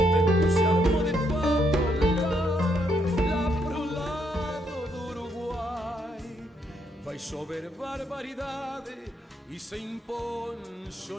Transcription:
0.00 0.81 F2 medium
0.00 0.28 A4 medium
0.00 0.27 C5 medium
0.13 0.57 A#4 medium
0.13 djembe slap soft
0.27 0.56 F3 medium
0.27 0.57 G4 medium
0.27 djembe slap soft
0.42 djembe slap medium
0.42 djembe tone soft
0.56 1.00 G4 medium
0.56 0.84 A4 medium
0.71 0.86 F3 medium
0.84 1.12 D2 medium
0.84 0.92 A#4 medium
0.84 djembe slap medium
0.84 djembe tone medium
0.84 djembe bass medium
1.00 1.44 A#4 medium
1.14 1.98 D2 medium
1.14 1.44 D3 medium
1.14 1.22 C5 medium
1.30 djembe slap medium
1.30 djembe tone medium
1.43 1.87 D4 medium
1.43 1.71 D5 medium
1.58 1.87 D3 medium
1.58 2.02 A#4 medium
1.73 2.03 G4 medium
1.73 djembe slap medium
1.73 djembe tone medium
1.87 2.16 A4 medium
1.87 djembe slap soft
2.01 3.14 F2 medium
2.01 2.31 F3 medium
2.01 2.09 A4 medium
2.01 djembe slap soft
2.01 djembe bass medium
2.16 2.60 C5 medium
2.16 djembe slap medium
2.31 2.39 A#4 medium
2.31 djembe slap soft
2.31 djembe tone medium
2.45 2.89 A#4 medium
2.45 djembe slap soft
2.59 2.89 F3 medium
2.59 2.89 C5 medium
2.59 djembe slap soft
2.75 djembe slap medium
2.75 djembe tone medium
2.89 3.33 G4 medium
2.89 2.95 A4 medium
3.04 3.18 F3 medium
3.12 3.17 A#4 medium
3.17 3.45 D2 medium
3.17 4.01 A4 medium
3.17 djembe slap medium
3.17 djembe tone medium
3.17 djembe bass medium
3.33 3.76 A#3 medium
3.46 4.30 D2 medium
3.46 3.76 D3 medium
3.62 djembe slap medium
3.62 djembe tone medium
3.76 4.20 D4 medium
3.90 4.20 D3 medium
3.90 4.34 A#4 medium
4.06 djembe slap medium
4.06 djembe tone medium
4.20 4.49 A4 medium
4.20 djembe slap soft
4.34 5.47 F2 medium
4.34 4.63 F3 medium
4.34 4.65 A4 medium
4.34 djembe slap soft
4.34 djembe bass medium
4.49 4.92 C5 medium
4.49 djembe slap soft
4.64 5.20 C5 loud
4.64 djembe slap soft
4.64 djembe tone medium
4.78 5.22 A#4 medium
4.78 djembe slap soft
4.92 5.22 F3 medium
4.92 djembe slap soft
5.08 djembe slap medium
5.08 djembe tone medium
5.21 5.66 G4 medium
5.21 5.52 A#4 medium
5.36 5.51 F3 medium
5.50 5.78 D2 medium
5.50 6.35 A4 medium
5.50 djembe slap medium
5.50 djembe tone medium
5.50 djembe bass medium
5.65 6.09 A#3 medium
5.80 6.64 D2 medium
5.80 6.09 D3 medium
5.95 djembe slap medium
5.95 djembe tone soft
6.09 6.53 D4 medium
6.23 6.53 D3 medium
6.23 6.67 A#4 medium
6.38 djembe slap medium
6.38 djembe tone medium
6.53 6.82 A4 medium
6.53 djembe slap soft
6.68 7.80 F2 medium
6.68 6.97 F3 medium
6.68 7.09 F4 medium
6.68 djembe bass medium
6.82 7.26 C5 medium
6.82 djembe slap medium
6.97 djembe slap soft
6.97 djembe tone medium
7.12 7.55 A#3 medium
7.12 7.52 A4 loud
7.12 djembe slap soft
7.26 7.55 F3 medium
7.26 djembe slap soft
7.41 djembe slap medium
7.41 djembe tone medium
7.55 7.85 G4 medium
7.55 7.99 G4 medium
7.55 djembe slap soft
7.70 7.84 F3 medium
7.84 8.11 D2 medium
7.84 8.69 F4 medium
7.84 djembe slap medium
7.84 djembe tone medium
7.84 djembe bass medium
8.00 8.43 A#4 medium
8.13 8.97 D2 medium
8.13 8.43 D3 medium
8.29 djembe slap soft
8.29 djembe tone soft
8.42 8.87 D4 medium
8.42 djembe slap soft
8.58 8.87 D3 medium
8.58 9.01 A#4 medium
8.72 djembe slap medium
8.72 djembe tone medium
8.86 9.16 A4 medium
8.86 djembe slap soft

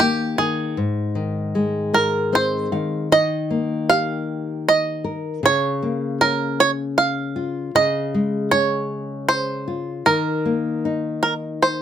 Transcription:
0.00 0.37 D#3 medium
0.00 0.75 A#3 soft
0.00 0.40 G4 medium
0.38 0.76 D#3 soft
0.38 2.28 G#4 medium
0.77 2.72 G#2 medium
1.15 2.67 D#3 soft
1.55 3.07 G#3 medium
1.94 2.30 A#4 medium
1.94 2.34 A#4 medium
2.32 3.09 C4 soft
2.32 2.69 C5 medium
2.32 3.12 C5 medium
2.72 3.10 D#3 soft
2.72 3.08 F5 medium
3.12 5.40 D#3 medium
3.12 3.89 D#5 medium
3.51 5.01 A#3 soft
3.89 5.40 G4 soft
3.89 4.68 F5 medium
4.68 5.45 D#5 medium
5.04 5.42 A#4 soft
5.43 7.70 C#3 medium
5.43 6.18 C#5 loud
5.82 7.32 A#3 soft
6.21 7.70 C#4 medium
6.21 6.60 A#4 medium
6.60 6.70 C#5 medium
6.98 7.70 F5 medium
7.36 7.73 F4 soft
7.75 10.02 C#3 medium
7.75 8.48 D#5 loud
8.14 9.64 G#3 soft
8.51 10.02 C#4 medium
8.51 9.28 C#5 medium
9.29 10.08 C5 medium
9.68 10.05 F4 soft
10.06 11.82 D#3 medium
10.06 11.21 A#4 medium
10.45 11.82 A#3 soft
10.85 11.82 D#4 medium
11.23 11.33 A#4 medium
11.62 11.82 C5 medium

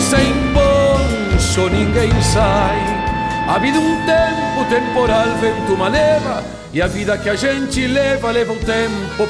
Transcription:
0.00 0.14 C3 medium
0.00 0.15 G3 medium
0.00 0.15 C4 medium
0.00 0.73 D5 medium
0.15 0.79 C2 medium
0.15 0.52 C3 medium
0.15 0.53 G3 medium
0.15 0.46 C4 medium
0.15 0.53 C4 medium
0.15 0.47 E4 medium
0.15 0.47 G4 medium
0.15 0.47 D5 medium
0.15 snare loud
0.15 open hi-hat medium
0.53 0.91 C3 medium
0.53 0.91 G3 medium
0.53 0.85 C4 medium
0.53 0.91 C4 medium
0.53 0.86 E4 medium
0.53 0.86 G4 medium
0.53 0.86 C5 medium
0.53 kick medium
0.53 open hi-hat medium
0.72 0.96 E5 medium
0.92 1.09 D2 medium
0.92 1.31 D3 medium
0.92 1.32 A3 medium
0.92 1.32 D4 medium
0.92 1.24 D4 medium
0.92 1.24 F4 medium
0.92 1.24 A4 medium
0.92 1.25 D5 medium
0.92 open hi-hat medium
0.96 2.08 F5 medium
1.31 1.49 F2 medium
1.31 1.70 D3 medium
1.31 1.70 A3 medium
1.31 1.63 D4 medium
1.31 1.70 D4 medium
1.31 1.63 F4 medium
1.31 1.64 A4 medium
1.31 1.64 D5 medium
1.31 kick medium
1.31 open hi-hat medium
1.71 1.88 F2 medium
1.71 2.09 D3 medium
1.71 2.10 A3 medium
1.71 2.11 D4 medium
1.71 2.03 D4 medium
1.71 2.03 F4 medium
1.71 2.04 D5 loud
1.71 high tom medium
1.75 2.04 A4 medium
1.91 2.09 F1 medium
2.09 6.23 A1 medium
2.09 6.25 A2 medium
2.09 6.27 E3 loud
2.09 6.23 A5 medium
2.09 kick medium
2.09 crash medium
2.14 6.30 A3 medium
2.14 6.28 C4 medium
2.14 6.26 E4 medium
2.14 6.27 A4 medium
2.14 6.27 C5 medium

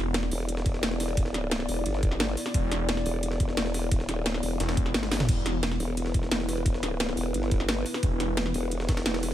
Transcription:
0.00 0.30 E1 medium
0.00 9.33 B3 medium
0.00 9.33 E4 medium
0.00 5.26 D5 loud
0.14 snare loud
0.14 closed hi-hat medium
0.14 ride medium
0.23 snare soft
0.31 1.29 E1 medium
0.31 open hi-hat medium
0.31 ride medium
0.49 closed hi-hat medium
0.49 ride medium
0.57 snare medium
0.66 kick loud
0.66 closed hi-hat medium
0.66 ride medium
0.74 snare soft
0.83 snare loud
0.83 closed hi-hat medium
0.83 ride medium
0.91 snare medium
1.00 snare medium
1.00 open hi-hat medium
1.00 ride medium
1.09 ride soft
1.17 kick loud
1.17 closed hi-hat medium
1.17 ride medium
1.26 1.51 D1 medium
1.26 snare soft
1.34 snare soft
1.34 closed hi-hat medium
1.34 ride medium
1.51 1.67 C1 medium
1.51 snare loud
1.51 closed hi-hat medium
1.51 ride medium
1.60 snare medium
1.60 snare soft
1.69 1.84 E1 loud
1.69 open hi-hat medium
1.69 ride medium
1.86 2.36 G1 loud
1.86 closed hi-hat medium
1.86 ride medium
1.94 snare soft
2.03 kick loud
2.03 closed hi-hat medium
2.03 ride medium
2.11 snare soft
2.20 snare loud
2.20 closed hi-hat medium
2.20 ride medium
2.29 snare soft
2.37 snare soft
2.37 open hi-hat medium
2.37 ride medium
2.46 snare soft
2.54 3.04 E1 loud
2.54 kick loud
2.54 closed hi-hat loud
2.54 ride medium
2.71 snare soft
2.71 closed hi-hat medium
2.71 ride medium
2.89 snare loud
2.89 closed hi-hat medium
2.89 ride medium
2.97 snare medium
2.97 snare soft
3.06 4.02 E1 loud
3.06 open hi-hat medium
3.06 ride medium
3.23 closed hi-hat medium
3.23 ride medium
3.32 snare medium
3.40 kick loud
3.40 closed hi-hat medium
3.40 ride medium
3.49 snare soft
3.57 snare loud
3.57 closed hi-hat loud
3.57 ride medium
3.66 snare medium
3.74 snare medium
3.74 open hi-hat medium
3.74 ride medium
3.83 ride soft
3.91 kick loud
3.91 closed hi-hat loud
3.91 ride medium
4.00 4.29 D#1 loud
4.00 snare soft
4.09 snare soft
4.09 closed hi-hat medium
4.09 ride medium
4.26 4.42 D1 loud
4.26 snare loud
4.26 closed hi-hat medium
4.26 ride medium
4.34 snare medium
4.34 snare soft
4.43 4.59 E1 medium
4.43 open hi-hat medium
4.43 ride medium
4.60 4.93 E1 medium
4.60 snare loud
4.60 closed hi-hat medium
4.60 ride medium
4.69 snare loud
4.69 ride medium
4.77 kick loud
4.77 closed hi-hat medium
4.77 ride medium
4.86 snare soft
4.94 5.27 G1 loud
4.94 snare loud
4.94 closed hi-hat loud
4.94 ride medium
5.03 snare loud
5.03 high tom medium
5.03 ride medium
5.11 snare medium
5.11 snare loud
5.11 open hi-hat medium
5.11 ride medium
5.20 snare loud
5.20 snare soft
5.20 mid tom medium
5.20 ride medium
5.29 5.79 E1 loud
5.29 9.33 B4 medium
5.29 kick loud
5.29 closed hi-hat loud
5.29 crash medium
5.29 ride medium
5.46 snare medium
5.46 closed hi-hat medium
5.46 ride medium
5.63 snare loud
5.63 closed hi-hat medium
5.63 ride medium
5.71 snare medium
5.71 snare soft
5.80 6.78 E1 medium
5.80 open hi-hat medium
5.80 ride medium
5.97 closed hi-hat medium
5.97 ride medium
6.06 snare medium
6.14 kick loud
6.14 closed hi-hat medium
6.14 ride medium
6.23 snare soft
6.32 snare loud
6.32 closed hi-hat loud
6.32 ride medium
6.40 snare medium
6.49 snare medium
6.49 open hi-hat medium
6.49 ride medium
6.57 ride soft
6.66 kick loud
6.66 closed hi-hat loud
6.66 ride medium
6.74 7.00 D1 medium
6.74 snare soft
6.83 snare medium
6.83 closed hi-hat medium
6.83 ride medium
7.00 7.16 C1 medium
7.00 snare loud
7.00 closed hi-hat medium
7.00 ride medium
7.09 snare medium
7.09 snare soft
7.17 7.33 E1 loud
7.17 open hi-hat medium
7.17 ride medium
7.34 7.84 G1 loud
7.34 closed hi-hat medium
7.34 ride medium
7.43 snare soft
7.51 kick loud
7.51 closed hi-hat medium
7.51 ride medium
7.60 snare soft
7.69 snare loud
7.69 closed hi-hat loud
7.69 ride medium
7.77 snare soft
7.86 snare soft
7.86 open hi-hat medium
7.86 ride medium
7.94 snare soft
7.94 snare medium
8.03 8.53 E1 loud
8.03 kick loud
8.03 closed hi-hat loud
8.03 ride medium
8.20 snare soft
8.20 closed hi-hat medium
8.20 ride medium
8.37 snare loud
8.37 closed hi-hat medium
8.37 ride medium
8.46 snare medium
8.46 snare soft
8.54 9.33 E1 medium
8.54 open hi-hat medium
8.54 ride medium
8.71 closed hi-hat medium
8.71 ride loud
8.80 snare medium
8.89 kick loud
8.89 snare loud
8.89 closed hi-hat medium
8.89 ride medium
8.97 snare loud
8.97 ride medium
9.06 snare loud
9.06 closed hi-hat medium
9.06 ride medium
9.14 snare loud
9.14 ride medium
9.23 snare medium
9.23 open hi-hat medium
9.23 ride medium

